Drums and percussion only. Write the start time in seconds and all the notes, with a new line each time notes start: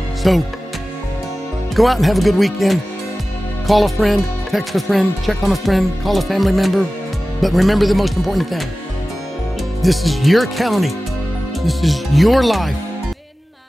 0.25 kick
0.53 cross-stick
0.73 clap, closed hi-hat
1.72 kick, closed hi-hat
2.21 closed hi-hat
2.70 clap, closed hi-hat
3.20 kick, closed hi-hat
3.68 closed hi-hat
4.47 cross-stick
4.67 clap, closed hi-hat
5.66 kick, closed hi-hat
6.15 closed hi-hat
6.43 kick
6.64 clap, closed hi-hat
7.13 kick, closed hi-hat
7.62 closed hi-hat
8.12 kick
8.40 cross-stick
8.60 clap, closed hi-hat
9.59 closed hi-hat
10.08 closed hi-hat
10.24 closed hi-hat
10.41 closed hi-hat
10.57 clap, closed hi-hat
10.73 closed hi-hat
10.90 closed hi-hat
11.07 closed hi-hat
11.55 closed hi-hat
12.33 cross-stick
12.54 clap, closed hi-hat